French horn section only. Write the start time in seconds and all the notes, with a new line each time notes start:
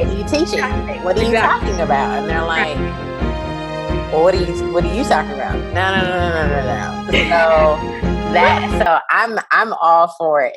0.03 G#3
0.93 A#3
1.63 G#3
2.53 C3
3.21 D#3
4.11 F3
4.80 G#3
5.27 G3
5.72 F3
6.40 G#3
7.33 A#3
8.01 G#3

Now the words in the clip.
what are you teaching? Exactly. What are you exactly. talking about? And they're like, right. Well, what are you what are you talking about? No, no, no, no, no, no. So that so I'm I'm all for it.